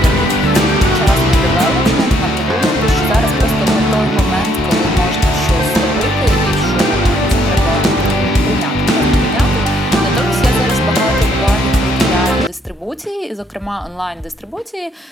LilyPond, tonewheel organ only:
\new Staff \with { instrumentName = "Tonewheel organ" } { \time 4/4 \key d \mixolydian \tempo 4 = 115 b'8. a'16 g'8 fis'8 e'4. r8 | \tuplet 3/2 { r4 c''8~ c''8 a'8 f'8 d'8 c'8 a8 } a8 r8 | r2 \tuplet 3/2 { r4 c''8~ c''8 a'8 d''8 } | \tuplet 3/2 { a'8 g'8 f'8 g'8 f'8 d'8 a8 d'8 a8 g8 <b, g>8. r16 } |
r2. g'8 f'8 | a'8 c''4 r2 <c' gis' a'>8 | }